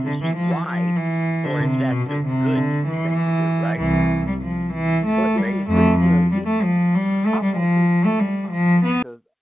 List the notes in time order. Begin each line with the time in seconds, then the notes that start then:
0.06 D3
0.22 E3
0.35 F3
0.50 E3
0.67 F3
0.96 E3
1.45 D3
1.60 C3
1.92 B2
2.09 D3
2.25 C3
2.55 D3
2.87 E3
3.78 C2 E3
4.27 G3
4.43 F3
4.73 E3
5.06 A3
5.37 G3
5.69 F2 A3
6.00 F3
6.32 G3
6.47 A3
6.63 F3
6.95 G3
7.26 A3
7.43 G3
7.57 F3
8.05 A3
8.20 G3
8.51 F3
8.85 B3